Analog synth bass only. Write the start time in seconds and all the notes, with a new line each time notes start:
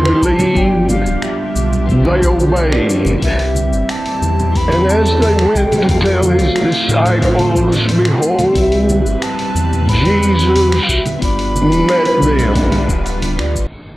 Already playing: E2
0.22 C2
0.55 G1
1.06 D1
1.56 B1
3.06 G1
3.22 C2
3.72 G1
4.22 E2
5.55 C2
5.89 F2
6.39 C2
6.89 A2
8.55 C2
9.05 G1
9.55 E2
10.89 C2
11.22 G1
11.72 D1
12.22 B1
12.89 D1
13.39 D2
13.56 G1